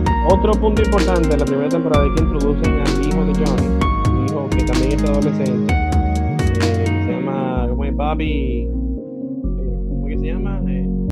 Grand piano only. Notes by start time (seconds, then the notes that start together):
0.06 A#3
0.30 C4
0.53 C#4
1.00 A#4
1.47 C4
1.71 C#4
1.94 F#3
2.17 A#3
2.41 C#4
2.88 F#4
3.35 A#3
3.58 C#4
3.81 G#2
4.06 D#3
4.28 G#3
4.76 D#4
5.22 D#3
5.46 G#3
5.69 D#3
5.92 F#3
6.16 A#3
6.63 F5
7.09 F#3
7.33 A#3
7.56 A#3
7.80 C4
8.03 C#4
8.50 A#4
8.97 C4
9.21 C#4
9.44 F#3
9.67 A#3
9.91 C#4
10.37 F#4
10.85 A#3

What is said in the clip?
Otro punto importante en la primera temporada es que introducen al hijo de Johnny, el hijo que también es adolescente, eh, que se llama, ¿cómo es? Bobby, eh, ¿cómo es que se llama? Eh,